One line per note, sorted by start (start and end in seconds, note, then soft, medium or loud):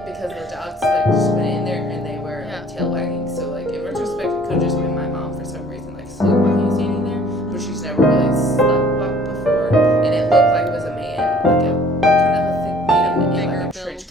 0.00 1.04 A#2 soft
0.00 1.09 D3 medium
0.00 1.06 F3 soft
0.00 1.07 G#3 medium
0.00 4.55 D5 medium
0.00 0.83 D#5 medium
0.00 4.55 F5 medium
0.00 0.82 G5 medium
0.82 1.92 D#5 medium
0.82 1.91 G5 medium
1.05 4.52 A#2 soft
1.05 2.77 F3 soft
1.05 4.54 G#3 soft
1.11 4.50 D3 medium
2.79 4.52 F3 soft
2.79 4.54 C4 soft
3.37 3.83 C5 soft
3.66 4.21 A#4 soft
3.95 4.40 G#4 soft
4.24 4.69 F4 medium
4.50 6.24 D2 soft
4.50 6.25 D3 soft
4.50 6.22 F3 soft
4.56 6.27 C4 medium
6.20 7.96 G2 medium
6.20 7.97 F3 soft
6.28 7.99 G#3 medium
6.28 8.01 B3 medium
7.98 11.43 C2 medium
7.98 11.43 C3 soft
7.98 11.44 D#3 medium
7.98 11.44 A#3 soft
8.02 8.15 C5 medium
8.02 8.15 D#5 medium
8.59 9.40 G#4 medium
8.59 9.47 C5 medium
9.46 9.71 A#4 soft
9.46 9.70 D5 medium
9.70 11.43 A#2 soft
9.70 11.44 C4 soft
9.70 11.44 D#4 soft
9.70 10.32 D#5 medium
9.74 10.27 C5 medium
10.32 11.13 D5 medium
10.32 11.13 F5 loud
11.18 11.43 D#5 medium
11.18 11.43 G5 medium
11.44 13.71 F2 soft
11.44 13.14 C3 soft
11.44 13.71 A3 soft
11.44 13.71 D#4 soft
11.44 11.59 C5 medium
11.44 11.58 F5 medium
12.03 12.85 D#5 medium
12.03 12.85 G5 loud
12.89 13.71 F5 medium
12.89 13.71 A5 loud
13.16 13.71 C3 soft
13.16 13.71 F3 soft
13.16 13.71 D4 soft